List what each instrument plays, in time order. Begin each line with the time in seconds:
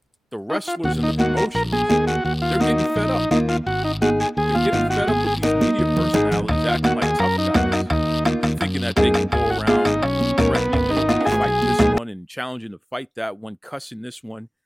0.50 transistor combo organ D#4
0.68 transistor combo organ F4
0.84 fingered electric bass D#2, transistor combo organ F#4, long guiro
1.03 transistor combo organ D#4
1.18 nylon-string guitar A#3 D#4 F#4, transistor combo organ F#4, high conga, short guiro
1.37 transistor combo organ A#4, short guiro
1.54 fingered electric bass A#1, transistor combo organ A#4, long guiro
1.72 transistor combo organ G#4, high conga
1.89 fingered electric bass D#2, nylon-string guitar A#3 D#4 G#4, high conga, short guiro
2.07 transistor combo organ F#4, short guiro
2.24 fingered electric bass D#2, transistor combo organ F#4, long guiro
2.42 transistor combo organ F4
2.59 nylon-string guitar A#3 D#4 F#4, transistor combo organ D#4, high conga, short guiro
2.78 short guiro
2.96 fingered electric bass A#1, long guiro
3.31 fingered electric bass D#2, nylon-string guitar A#3 D#4 F4, transistor combo organ D#4, high conga, short guiro
3.49 transistor combo organ F4, short guiro
3.66 fingered electric bass G#1, transistor combo organ F#4, long guiro
3.84 transistor combo organ D#4
4.01 nylon-string guitar B3 D#4 G#4, transistor combo organ F#4, high conga, short guiro
4.20 transistor combo organ G#4, short guiro
4.37 fingered electric bass D#2, transistor combo organ G#4, long guiro
4.55 transistor combo organ F4, high conga
4.72 fingered electric bass G#1, nylon-string guitar B3 D#4 F4, high conga, short guiro
4.90 transistor combo organ F#4, short guiro
5.07 fingered electric bass G#1, transistor combo organ G#4, high conga, long guiro
5.26 transistor combo organ G#4
5.42 nylon-string guitar B3 D#4 A#4, transistor combo organ D#4, high conga, short guiro
5.61 high conga, short guiro
5.79 fingered electric bass D#2, long guiro
5.97 low conga
6.13 fingered electric bass G#1, nylon-string guitar B3 D#4 G#4, low conga, short guiro
6.32 low conga, short guiro
6.48 fingered electric bass D#2, transistor combo organ D#4, bombo low, bombo rim, high timbale, long guiro
6.69 transistor combo organ F4
6.83 nylon-string guitar A#3 D#4 F#4, transistor combo organ F#4, bombo rim, high conga, high timbale, short guiro
7.02 fingered electric bass D#2, transistor combo organ G#4, bombo rim, high timbale, short guiro
7.19 fingered electric bass F#2, transistor combo organ A#4, bombo rim, high timbale, long guiro
7.38 transistor combo organ D#4
7.54 fingered electric bass F#2, nylon-string guitar A#3 D#4 F#4, transistor combo organ F#4, bombo low, bombo rim, high conga, high timbale, low timbale, short guiro
7.72 transistor combo organ D#4, bombo rim, high timbale, short guiro
7.90 fingered electric bass D#2, transistor combo organ D#4, bombo low, bombo rim, high timbale, long guiro
8.25 nylon-string guitar A#3 D#4 F4, bombo rim, high conga, high timbale, short guiro
8.43 fingered electric bass D#2, bombo rim, high timbale, short guiro
8.61 fingered electric bass F#2, bombo rim, high timbale, long guiro
8.96 fingered electric bass F#2, nylon-string guitar A#3 D#4 G#4, bombo low, bombo rim, high conga, high timbale, low timbale, short guiro
9.14 bombo rim, high timbale, short guiro
9.32 fingered electric bass G#1, transistor combo organ G#4, bombo low, bombo rim, high timbale, long guiro
9.50 transistor combo organ F#4
9.67 nylon-string guitar B3 D#4 G#4, transistor combo organ F4, bombo rim, high conga, high timbale, short guiro
9.85 fingered electric bass G#1, transistor combo organ D#4, bombo rim, high timbale, short guiro
10.02 fingered electric bass B1, transistor combo organ C#4, bombo rim, high timbale, long guiro
10.21 high conga
10.38 fingered electric bass B1, nylon-string guitar B3 D#4 A#4, bombo low, bombo rim, high conga, high timbale, low timbale, short guiro
10.54 transistor combo organ B3, bombo rim, high timbale, short guiro
10.73 fingered electric bass G#1, bombo low, bombo rim, high timbale, long guiro
10.90 transistor combo organ D#4
10.96 high timbale
11.08 nylon-string guitar B3 D#4 F4, bombo rim, high conga, short guiro
11.21 high timbale
11.25 fingered electric bass G#1, transistor combo organ G#4, bombo rim, short guiro
11.32 low timbale
11.44 fingered electric bass B1, bombo rim, long guiro
11.62 high conga
11.79 fingered electric bass B1, nylon-string guitar B3 D#4 G#4, bombo low, bombo rim, high conga, low timbale, short guiro